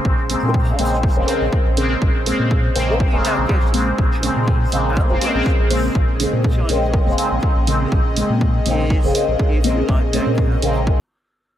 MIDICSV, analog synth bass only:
0, 0, Header, 1, 2, 480
1, 0, Start_track
1, 0, Key_signature, -5, "minor"
1, 0, Tempo, 491803
1, 50, Time_signature, 4, 2, 24, 8
1, 10736, End_track
2, 0, Start_track
2, 0, Title_t, "Analog synth bass"
2, 0, Program_c, 0, 38
2, 49, Note_on_c, 0, 34, 98
2, 351, Note_off_c, 0, 34, 0
2, 416, Note_on_c, 0, 46, 101
2, 711, Note_off_c, 0, 46, 0
2, 770, Note_on_c, 0, 34, 83
2, 1071, Note_off_c, 0, 34, 0
2, 1136, Note_on_c, 0, 29, 88
2, 1213, Note_off_c, 0, 29, 0
2, 1375, Note_on_c, 0, 34, 85
2, 1453, Note_off_c, 0, 34, 0
2, 1615, Note_on_c, 0, 34, 92
2, 1911, Note_off_c, 0, 34, 0
2, 1969, Note_on_c, 0, 34, 100
2, 2271, Note_off_c, 0, 34, 0
2, 2335, Note_on_c, 0, 46, 98
2, 2631, Note_off_c, 0, 46, 0
2, 2690, Note_on_c, 0, 34, 82
2, 2991, Note_off_c, 0, 34, 0
2, 3055, Note_on_c, 0, 29, 89
2, 3133, Note_off_c, 0, 29, 0
2, 3296, Note_on_c, 0, 34, 81
2, 3373, Note_off_c, 0, 34, 0
2, 3535, Note_on_c, 0, 34, 90
2, 3831, Note_off_c, 0, 34, 0
2, 3889, Note_on_c, 0, 34, 97
2, 4191, Note_off_c, 0, 34, 0
2, 4255, Note_on_c, 0, 46, 96
2, 4551, Note_off_c, 0, 46, 0
2, 4610, Note_on_c, 0, 34, 84
2, 4911, Note_off_c, 0, 34, 0
2, 4975, Note_on_c, 0, 29, 90
2, 5053, Note_off_c, 0, 29, 0
2, 5215, Note_on_c, 0, 34, 84
2, 5293, Note_off_c, 0, 34, 0
2, 5456, Note_on_c, 0, 34, 89
2, 5751, Note_off_c, 0, 34, 0
2, 5809, Note_on_c, 0, 34, 99
2, 6111, Note_off_c, 0, 34, 0
2, 6176, Note_on_c, 0, 46, 98
2, 6471, Note_off_c, 0, 46, 0
2, 6530, Note_on_c, 0, 34, 83
2, 6831, Note_off_c, 0, 34, 0
2, 6896, Note_on_c, 0, 29, 92
2, 6973, Note_off_c, 0, 29, 0
2, 7137, Note_on_c, 0, 34, 87
2, 7214, Note_off_c, 0, 34, 0
2, 7376, Note_on_c, 0, 34, 93
2, 7671, Note_off_c, 0, 34, 0
2, 7730, Note_on_c, 0, 34, 97
2, 8031, Note_off_c, 0, 34, 0
2, 8097, Note_on_c, 0, 46, 98
2, 8392, Note_off_c, 0, 46, 0
2, 8450, Note_on_c, 0, 34, 85
2, 8751, Note_off_c, 0, 34, 0
2, 8817, Note_on_c, 0, 29, 89
2, 8894, Note_off_c, 0, 29, 0
2, 9056, Note_on_c, 0, 34, 87
2, 9133, Note_off_c, 0, 34, 0
2, 9297, Note_on_c, 0, 34, 97
2, 9592, Note_off_c, 0, 34, 0
2, 9649, Note_on_c, 0, 34, 97
2, 9951, Note_off_c, 0, 34, 0
2, 10016, Note_on_c, 0, 46, 97
2, 10311, Note_off_c, 0, 46, 0
2, 10370, Note_on_c, 0, 34, 83
2, 10671, Note_off_c, 0, 34, 0
2, 10736, End_track
0, 0, End_of_file